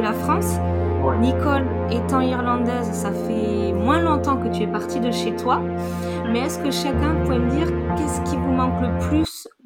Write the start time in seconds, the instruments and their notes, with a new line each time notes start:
Already playing: synth drone F2 F3, ambient pad F3 A#3 D#4 G#4, grand piano A#4
6.93 grand piano D#2
7.89 grand piano F3
9.17 synth texture F5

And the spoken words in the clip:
la France. Ouais. Nicole étant irlandaise, ça fait moins longtemps que tu es partie de chez toi. Mhm. Mais est-ce que chacun pouvait me dire qu'est-ce qui vous manque le plus